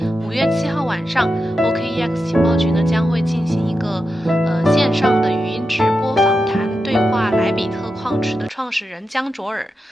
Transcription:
0.01 A2
0.41 E3 E4 C#5 E5
1.19 A2 F#4 F#5
1.58 E4 C#5 E5
1.97 E3
2.33 E2 C#4 E4 A4 C#5
2.73 E3
3.50 A2
4.25 E3 E4 E5
4.64 A2 D4 F#4 A4 D5
5.03 A3 F#4 A4 F#5
5.79 A2 A4 A5
6.16 G4 D5 G5
6.55 A3
6.91 A2 F#4 A4 D5 F#5
7.32 F#3 E4 A4 E5
8.10 A2 D4 F#4 D5

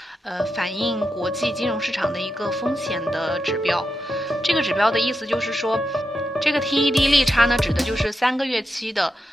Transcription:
0.40 D5
0.81 C#5
1.01 D5
1.22 C#5
1.43 D5
1.63 C#5
2.04 D5
2.45 C#5
2.66 D5
2.86 C#5
3.07 D5
3.27 C#5
3.48 A4
3.68 D5
4.09 C#5
4.30 D5
4.51 C#5
4.71 D5
4.92 C#5
5.33 D5
5.74 C#5
5.94 D5
6.15 C#5
6.35 D5
6.56 C#5
6.77 A4
6.97 D1 D5, closed hi-hat, crash
7.28 D1, closed hi-hat
7.38 C#5
7.59 D1 D5, cross-stick, closed hi-hat
7.69 D2
7.79 C#5, snare, clap, closed hi-hat
7.90 E1
8.00 C#1 D5

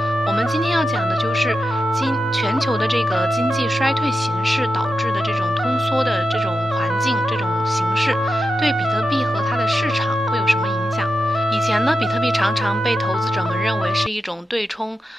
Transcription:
Already playing: A2 D5
0.27 E5
0.43 C#5 F#5
0.65 D5
0.96 E5 F#5
1.18 D5
1.49 E5
1.53 C#5
1.63 B4
1.71 A4
2.03 B4 C#5
2.44 A4
2.58 C#5 E5
2.79 D5
3.12 E5 F#5
3.50 C#5
3.87 A4
4.85 D5
4.92 C#5
5.20 E5
5.28 D5
5.59 F#5
5.64 E5
6.33 E5 F#5
6.71 C#5
6.90 B4
7.25 C#5 D5
7.34 B4
7.43 A4
8.13 C#5
8.28 F#5
8.32 E5
8.42 G5
8.49 F#5
8.85 E5
9.03 D5
9.35 C#5 E5
9.52 E5 F#5
9.73 D5
9.82 D5
9.91 C#5
10.28 A4
10.64 C#5
10.93 E5
11.00 D5
11.35 E5
12.03 F#5
12.07 E5
12.41 C#5
12.52 C#5
12.61 B4
12.97 C#5
13.14 A4
13.46 C#5 E5
13.81 D5 E5

